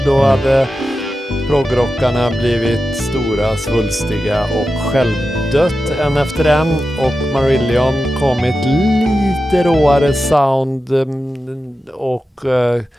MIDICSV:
0, 0, Header, 1, 4, 480
1, 0, Start_track
1, 0, Key_signature, 1, "major"
1, 0, Tempo, 674157
1, 929, Time_signature, 4, 2, 24, 8
1, 7355, End_track
2, 0, Start_track
2, 0, Title_t, "Lead electric guitar"
2, 0, Program_c, 0, 29
2, 0, Note_on_c, 0, 74, 92
2, 216, Note_on_c, 0, 69, 92
2, 421, Note_off_c, 0, 74, 0
2, 452, Note_on_c, 0, 67, 72
2, 664, Note_off_c, 0, 69, 0
2, 696, Note_on_c, 0, 71, 89
2, 785, Note_off_c, 0, 67, 0
2, 1144, Note_off_c, 0, 71, 0
2, 1174, Note_on_c, 0, 74, 87
2, 1395, Note_off_c, 0, 74, 0
2, 1413, Note_on_c, 0, 76, 93
2, 1634, Note_off_c, 0, 76, 0
2, 1654, Note_on_c, 0, 74, 89
2, 1886, Note_off_c, 0, 74, 0
2, 1894, Note_on_c, 0, 74, 98
2, 2115, Note_off_c, 0, 74, 0
2, 2136, Note_on_c, 0, 69, 102
2, 2584, Note_off_c, 0, 69, 0
2, 2615, Note_on_c, 0, 71, 97
2, 3092, Note_on_c, 0, 74, 97
2, 3106, Note_off_c, 0, 71, 0
2, 3328, Note_off_c, 0, 74, 0
2, 3331, Note_on_c, 0, 76, 103
2, 3573, Note_on_c, 0, 72, 98
2, 3577, Note_off_c, 0, 76, 0
2, 4050, Note_off_c, 0, 72, 0
2, 4053, Note_on_c, 0, 69, 104
2, 4531, Note_off_c, 0, 69, 0
2, 4534, Note_on_c, 0, 71, 93
2, 5012, Note_on_c, 0, 74, 98
2, 5026, Note_off_c, 0, 71, 0
2, 5248, Note_off_c, 0, 74, 0
2, 5251, Note_on_c, 0, 76, 106
2, 5488, Note_off_c, 0, 76, 0
2, 5491, Note_on_c, 0, 74, 96
2, 5713, Note_off_c, 0, 74, 0
2, 5732, Note_on_c, 0, 74, 103
2, 5970, Note_on_c, 0, 78, 110
2, 5978, Note_off_c, 0, 74, 0
2, 6448, Note_off_c, 0, 78, 0
2, 6451, Note_on_c, 0, 79, 111
2, 6935, Note_on_c, 0, 76, 98
2, 6944, Note_off_c, 0, 79, 0
2, 7171, Note_off_c, 0, 76, 0
2, 7174, Note_on_c, 0, 74, 100
2, 7355, Note_off_c, 0, 74, 0
2, 7355, End_track
3, 0, Start_track
3, 0, Title_t, "FM electric piano"
3, 0, Program_c, 1, 5
3, 0, Control_c, 1, 64, 127
3, 0, Note_on_c, 1, 48, 62
3, 0, Note_on_c, 1, 62, 74
3, 0, Note_on_c, 1, 64, 62
3, 0, Note_on_c, 1, 67, 61
3, 0, Note_on_c, 1, 72, 84
3, 0, Note_on_c, 1, 74, 80
3, 182, Note_off_c, 1, 62, 0
3, 183, Note_off_c, 1, 64, 0
3, 185, Note_off_c, 1, 67, 0
3, 186, Note_off_c, 1, 74, 0
3, 203, Note_on_c, 1, 62, 77
3, 205, Note_on_c, 1, 64, 70
3, 208, Note_on_c, 1, 67, 69
3, 212, Note_off_c, 1, 72, 0
3, 212, Note_on_c, 1, 72, 85
3, 541, Note_off_c, 1, 62, 0
3, 542, Note_off_c, 1, 64, 0
3, 544, Note_off_c, 1, 67, 0
3, 546, Note_off_c, 1, 72, 0
3, 562, Note_on_c, 1, 62, 77
3, 564, Note_on_c, 1, 64, 71
3, 569, Note_on_c, 1, 67, 72
3, 571, Note_on_c, 1, 60, 83
3, 901, Note_off_c, 1, 62, 0
3, 902, Note_off_c, 1, 64, 0
3, 904, Note_off_c, 1, 67, 0
3, 905, Note_off_c, 1, 60, 0
3, 922, Note_on_c, 1, 59, 72
3, 925, Note_on_c, 1, 62, 65
3, 926, Note_on_c, 1, 64, 61
3, 927, Note_on_c, 1, 43, 57
3, 929, Note_on_c, 1, 67, 66
3, 931, Note_on_c, 1, 71, 80
3, 940, Control_c, 1, 64, 0
3, 942, Note_off_c, 1, 48, 0
3, 1045, Control_c, 1, 64, 127
3, 1260, Note_off_c, 1, 59, 0
3, 1262, Note_off_c, 1, 62, 0
3, 1263, Note_off_c, 1, 64, 0
3, 1264, Note_off_c, 1, 67, 0
3, 1265, Note_off_c, 1, 71, 0
3, 1285, Note_on_c, 1, 59, 74
3, 1287, Note_on_c, 1, 62, 68
3, 1290, Note_on_c, 1, 64, 67
3, 1292, Note_on_c, 1, 67, 72
3, 1292, Note_on_c, 1, 71, 78
3, 1510, Note_off_c, 1, 59, 0
3, 1511, Note_off_c, 1, 62, 0
3, 1513, Note_off_c, 1, 64, 0
3, 1514, Note_off_c, 1, 67, 0
3, 1514, Note_off_c, 1, 71, 0
3, 1524, Note_on_c, 1, 59, 73
3, 1525, Note_on_c, 1, 62, 68
3, 1527, Note_on_c, 1, 64, 67
3, 1529, Note_on_c, 1, 67, 70
3, 1532, Note_on_c, 1, 71, 80
3, 1619, Note_off_c, 1, 43, 0
3, 1861, Note_off_c, 1, 59, 0
3, 1862, Note_off_c, 1, 62, 0
3, 1863, Note_off_c, 1, 64, 0
3, 1864, Note_off_c, 1, 67, 0
3, 1866, Note_off_c, 1, 71, 0
3, 1886, Note_on_c, 1, 59, 73
3, 1887, Note_on_c, 1, 62, 66
3, 1889, Note_on_c, 1, 64, 68
3, 1892, Note_on_c, 1, 67, 69
3, 1894, Note_on_c, 1, 71, 84
3, 2223, Note_off_c, 1, 59, 0
3, 2223, Note_off_c, 1, 62, 0
3, 2224, Note_off_c, 1, 64, 0
3, 2226, Note_off_c, 1, 67, 0
3, 2227, Note_off_c, 1, 71, 0
3, 2246, Note_on_c, 1, 59, 76
3, 2247, Note_on_c, 1, 62, 67
3, 2249, Note_on_c, 1, 64, 70
3, 2252, Note_on_c, 1, 67, 69
3, 2254, Note_on_c, 1, 69, 82
3, 2582, Note_off_c, 1, 59, 0
3, 2583, Note_off_c, 1, 62, 0
3, 2584, Note_off_c, 1, 64, 0
3, 2586, Note_off_c, 1, 67, 0
3, 2586, Note_off_c, 1, 69, 0
3, 2604, Note_on_c, 1, 59, 73
3, 2607, Note_on_c, 1, 62, 67
3, 2609, Note_on_c, 1, 64, 67
3, 2611, Note_on_c, 1, 67, 63
3, 2614, Note_on_c, 1, 74, 81
3, 2830, Note_off_c, 1, 59, 0
3, 2831, Note_off_c, 1, 62, 0
3, 2832, Note_off_c, 1, 64, 0
3, 2833, Note_off_c, 1, 67, 0
3, 2835, Note_off_c, 1, 74, 0
3, 2842, Note_on_c, 1, 59, 71
3, 2844, Note_on_c, 1, 60, 66
3, 2847, Note_on_c, 1, 64, 63
3, 2848, Note_on_c, 1, 45, 63
3, 2849, Note_on_c, 1, 69, 67
3, 2852, Note_on_c, 1, 71, 82
3, 2858, Control_c, 1, 64, 0
3, 2975, Control_c, 1, 64, 127
3, 3180, Note_off_c, 1, 59, 0
3, 3182, Note_off_c, 1, 60, 0
3, 3183, Note_off_c, 1, 64, 0
3, 3184, Note_off_c, 1, 69, 0
3, 3185, Note_off_c, 1, 71, 0
3, 3203, Note_on_c, 1, 59, 72
3, 3206, Note_on_c, 1, 60, 67
3, 3207, Note_on_c, 1, 64, 71
3, 3209, Note_on_c, 1, 69, 71
3, 3211, Note_on_c, 1, 71, 81
3, 3430, Note_off_c, 1, 59, 0
3, 3431, Note_off_c, 1, 60, 0
3, 3431, Note_off_c, 1, 64, 0
3, 3432, Note_off_c, 1, 69, 0
3, 3433, Note_off_c, 1, 71, 0
3, 3443, Note_on_c, 1, 57, 75
3, 3445, Note_on_c, 1, 60, 73
3, 3448, Note_on_c, 1, 64, 66
3, 3449, Note_on_c, 1, 69, 69
3, 3451, Note_on_c, 1, 74, 86
3, 3540, Note_off_c, 1, 45, 0
3, 3781, Note_off_c, 1, 57, 0
3, 3782, Note_off_c, 1, 60, 0
3, 3783, Note_off_c, 1, 64, 0
3, 3784, Note_off_c, 1, 69, 0
3, 3785, Note_off_c, 1, 74, 0
3, 3803, Note_on_c, 1, 57, 76
3, 3805, Note_on_c, 1, 60, 67
3, 3807, Note_on_c, 1, 64, 71
3, 3810, Note_on_c, 1, 69, 69
3, 3812, Note_on_c, 1, 83, 85
3, 4141, Note_off_c, 1, 57, 0
3, 4142, Note_off_c, 1, 60, 0
3, 4143, Note_off_c, 1, 64, 0
3, 4144, Note_off_c, 1, 69, 0
3, 4145, Note_off_c, 1, 83, 0
3, 4163, Note_on_c, 1, 71, 74
3, 4164, Note_on_c, 1, 60, 71
3, 4167, Note_on_c, 1, 64, 70
3, 4168, Note_on_c, 1, 69, 67
3, 4172, Note_on_c, 1, 72, 81
3, 4501, Note_off_c, 1, 71, 0
3, 4502, Note_off_c, 1, 60, 0
3, 4503, Note_off_c, 1, 64, 0
3, 4503, Note_off_c, 1, 69, 0
3, 4505, Note_off_c, 1, 72, 0
3, 4520, Note_on_c, 1, 59, 70
3, 4523, Note_on_c, 1, 60, 68
3, 4526, Note_on_c, 1, 64, 68
3, 4527, Note_on_c, 1, 69, 67
3, 4531, Note_on_c, 1, 71, 84
3, 4748, Note_off_c, 1, 59, 0
3, 4749, Note_off_c, 1, 60, 0
3, 4751, Note_off_c, 1, 64, 0
3, 4752, Note_off_c, 1, 69, 0
3, 4753, Note_off_c, 1, 71, 0
3, 4762, Note_on_c, 1, 57, 74
3, 4763, Note_on_c, 1, 62, 66
3, 4766, Note_on_c, 1, 50, 61
3, 4767, Note_on_c, 1, 66, 68
3, 4769, Note_on_c, 1, 69, 67
3, 4771, Note_on_c, 1, 74, 81
3, 4778, Control_c, 1, 64, 0
3, 4907, Control_c, 1, 64, 127
3, 5100, Note_off_c, 1, 57, 0
3, 5101, Note_off_c, 1, 62, 0
3, 5103, Note_off_c, 1, 66, 0
3, 5104, Note_off_c, 1, 69, 0
3, 5105, Note_off_c, 1, 74, 0
3, 5123, Note_on_c, 1, 57, 71
3, 5124, Note_on_c, 1, 62, 65
3, 5126, Note_on_c, 1, 66, 68
3, 5128, Note_on_c, 1, 69, 70
3, 5131, Note_on_c, 1, 74, 83
3, 5349, Note_off_c, 1, 57, 0
3, 5350, Note_off_c, 1, 62, 0
3, 5351, Note_off_c, 1, 66, 0
3, 5352, Note_off_c, 1, 69, 0
3, 5353, Note_off_c, 1, 74, 0
3, 5364, Note_on_c, 1, 57, 77
3, 5366, Note_on_c, 1, 62, 72
3, 5368, Note_on_c, 1, 66, 72
3, 5370, Note_on_c, 1, 69, 72
3, 5371, Note_on_c, 1, 72, 84
3, 5459, Note_off_c, 1, 50, 0
3, 5701, Note_off_c, 1, 57, 0
3, 5703, Note_off_c, 1, 62, 0
3, 5703, Note_off_c, 1, 66, 0
3, 5705, Note_off_c, 1, 69, 0
3, 5705, Note_off_c, 1, 72, 0
3, 5725, Note_on_c, 1, 57, 76
3, 5727, Note_on_c, 1, 62, 71
3, 5729, Note_on_c, 1, 66, 67
3, 5732, Note_on_c, 1, 69, 66
3, 5734, Note_on_c, 1, 74, 83
3, 6062, Note_off_c, 1, 57, 0
3, 6063, Note_off_c, 1, 62, 0
3, 6064, Note_off_c, 1, 66, 0
3, 6065, Note_off_c, 1, 69, 0
3, 6066, Note_off_c, 1, 74, 0
3, 6082, Note_on_c, 1, 57, 79
3, 6084, Note_on_c, 1, 62, 68
3, 6085, Note_on_c, 1, 66, 70
3, 6088, Note_on_c, 1, 69, 69
3, 6091, Note_on_c, 1, 74, 82
3, 6420, Note_off_c, 1, 57, 0
3, 6422, Note_off_c, 1, 62, 0
3, 6422, Note_off_c, 1, 66, 0
3, 6424, Note_off_c, 1, 69, 0
3, 6425, Note_off_c, 1, 74, 0
3, 6443, Note_on_c, 1, 57, 74
3, 6445, Note_on_c, 1, 60, 71
3, 6447, Note_on_c, 1, 64, 73
3, 6448, Note_on_c, 1, 48, 64
3, 6450, Note_on_c, 1, 67, 69
3, 6452, Note_on_c, 1, 69, 84
3, 6458, Control_c, 1, 64, 0
3, 6563, Control_c, 1, 64, 127
3, 7004, Note_off_c, 1, 57, 0
3, 7005, Note_off_c, 1, 60, 0
3, 7006, Note_off_c, 1, 64, 0
3, 7008, Note_off_c, 1, 67, 0
3, 7009, Note_off_c, 1, 69, 0
3, 7042, Note_on_c, 1, 57, 72
3, 7044, Note_on_c, 1, 60, 69
3, 7046, Note_on_c, 1, 64, 67
3, 7048, Note_on_c, 1, 67, 70
3, 7050, Note_on_c, 1, 69, 83
3, 7140, Note_off_c, 1, 48, 0
3, 7269, Note_off_c, 1, 57, 0
3, 7270, Note_off_c, 1, 60, 0
3, 7271, Note_off_c, 1, 64, 0
3, 7272, Note_off_c, 1, 67, 0
3, 7273, Note_off_c, 1, 69, 0
3, 7282, Note_on_c, 1, 57, 76
3, 7286, Note_on_c, 1, 60, 70
3, 7288, Note_on_c, 1, 64, 69
3, 7289, Note_on_c, 1, 67, 69
3, 7291, Note_on_c, 1, 69, 80
3, 7355, Note_off_c, 1, 57, 0
3, 7355, Note_off_c, 1, 60, 0
3, 7355, Note_off_c, 1, 64, 0
3, 7355, Note_off_c, 1, 67, 0
3, 7355, Note_off_c, 1, 69, 0
3, 7355, End_track
4, 0, Start_track
4, 0, Title_t, "Fingered electric bass"
4, 0, Program_c, 2, 33
4, 0, Note_on_c, 2, 36, 98
4, 143, Note_off_c, 2, 36, 0
4, 209, Note_on_c, 2, 36, 96
4, 382, Note_off_c, 2, 36, 0
4, 927, Note_on_c, 2, 31, 98
4, 1101, Note_off_c, 2, 31, 0
4, 1169, Note_on_c, 2, 31, 100
4, 1342, Note_off_c, 2, 31, 0
4, 1409, Note_on_c, 2, 31, 111
4, 1582, Note_off_c, 2, 31, 0
4, 1650, Note_on_c, 2, 31, 105
4, 1822, Note_off_c, 2, 31, 0
4, 1890, Note_on_c, 2, 31, 105
4, 2063, Note_off_c, 2, 31, 0
4, 2128, Note_on_c, 2, 35, 98
4, 2301, Note_off_c, 2, 35, 0
4, 2370, Note_on_c, 2, 31, 99
4, 2543, Note_off_c, 2, 31, 0
4, 2611, Note_on_c, 2, 32, 93
4, 2783, Note_off_c, 2, 32, 0
4, 2848, Note_on_c, 2, 33, 114
4, 3022, Note_off_c, 2, 33, 0
4, 3088, Note_on_c, 2, 33, 98
4, 3261, Note_off_c, 2, 33, 0
4, 3329, Note_on_c, 2, 33, 99
4, 3502, Note_off_c, 2, 33, 0
4, 3568, Note_on_c, 2, 33, 93
4, 3741, Note_off_c, 2, 33, 0
4, 3808, Note_on_c, 2, 33, 100
4, 3982, Note_off_c, 2, 33, 0
4, 4050, Note_on_c, 2, 36, 99
4, 4222, Note_off_c, 2, 36, 0
4, 4289, Note_on_c, 2, 33, 107
4, 4462, Note_off_c, 2, 33, 0
4, 4528, Note_on_c, 2, 37, 91
4, 4701, Note_off_c, 2, 37, 0
4, 4769, Note_on_c, 2, 38, 103
4, 4942, Note_off_c, 2, 38, 0
4, 5008, Note_on_c, 2, 38, 99
4, 5181, Note_off_c, 2, 38, 0
4, 5250, Note_on_c, 2, 38, 105
4, 5422, Note_off_c, 2, 38, 0
4, 5487, Note_on_c, 2, 38, 94
4, 5660, Note_off_c, 2, 38, 0
4, 5727, Note_on_c, 2, 38, 96
4, 5901, Note_off_c, 2, 38, 0
4, 5968, Note_on_c, 2, 42, 88
4, 6141, Note_off_c, 2, 42, 0
4, 6207, Note_on_c, 2, 38, 103
4, 6381, Note_off_c, 2, 38, 0
4, 6449, Note_on_c, 2, 36, 108
4, 6794, Note_off_c, 2, 36, 0
4, 6929, Note_on_c, 2, 36, 100
4, 7102, Note_off_c, 2, 36, 0
4, 7170, Note_on_c, 2, 36, 97
4, 7342, Note_off_c, 2, 36, 0
4, 7355, End_track
0, 0, End_of_file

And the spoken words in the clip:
Då Mm. hade proggrockarna blivit stora, svulstiga och självdött en efter en. Och Marillion kom med ett lite råare sound mm, och eh,